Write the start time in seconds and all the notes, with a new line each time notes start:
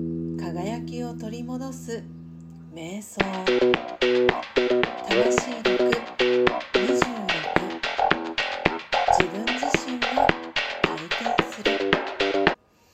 Already playing: E2
3.20 B1, kick, closed hi-hat, shaker
3.33 closed hi-hat, shaker
3.47 B2, open hi-hat, shaker
3.61 B2, shaker
3.74 kick, closed hi-hat, shaker
3.88 shaker
4.02 B2, open hi-hat, shaker
4.15 closed hi-hat, shaker
4.29 B1, kick, closed hi-hat, shaker
4.43 closed hi-hat, shaker
4.56 B2, open hi-hat, shaker
4.70 B2, closed hi-hat, shaker
4.83 B1, kick, closed hi-hat, shaker
4.97 shaker
5.11 B2, open hi-hat, shaker
5.25 B2, shaker
5.38 kick, closed hi-hat, shaker
5.51 closed hi-hat, shaker
5.65 B2, open hi-hat, shaker
5.79 B2, shaker
5.92 kick, closed hi-hat, shaker
6.06 shaker
6.19 B2, open hi-hat, shaker
6.33 closed hi-hat, shaker
6.47 B1, kick, closed hi-hat, shaker
6.60 closed hi-hat, shaker
6.74 B2, open hi-hat, shaker
6.88 B2, closed hi-hat, shaker
7.02 kick, closed hi-hat, shaker
7.16 shaker
7.29 E1, open hi-hat, shaker
7.43 E1, shaker
7.56 E2, kick, closed hi-hat, shaker
7.70 closed hi-hat, shaker
7.83 E1, open hi-hat, shaker
7.97 E1, shaker
8.11 E2, kick, closed hi-hat, shaker
8.25 shaker
8.38 E1, open hi-hat, shaker
8.52 closed hi-hat, shaker
8.65 E2, kick, closed hi-hat, shaker
8.79 closed hi-hat, shaker
8.93 E1, open hi-hat, shaker
9.06 E1, closed hi-hat, shaker
9.20 E2, kick, closed hi-hat, shaker
9.34 shaker
9.47 E1, open hi-hat, shaker
9.61 E1, shaker
9.74 E2, kick, closed hi-hat, shaker
9.88 closed hi-hat, shaker
10.02 E1, open hi-hat, shaker
10.16 E1, shaker
10.29 E2, kick, closed hi-hat, shaker
10.43 shaker
10.56 E1, open hi-hat, shaker
10.70 closed hi-hat, shaker
10.84 E2, kick, closed hi-hat, shaker
10.97 closed hi-hat, shaker
11.11 E1, open hi-hat, shaker
11.25 E1, closed hi-hat, shaker
11.38 E2, kick, closed hi-hat, shaker
11.52 closed hi-hat, shaker
11.65 G2, open hi-hat, shaker
11.80 G2, shaker
11.93 kick, closed hi-hat, mid tom, shaker
12.07 closed hi-hat, shaker
12.20 G2, open hi-hat, shaker
12.34 G2, shaker
12.47 kick, closed hi-hat, mid tom, shaker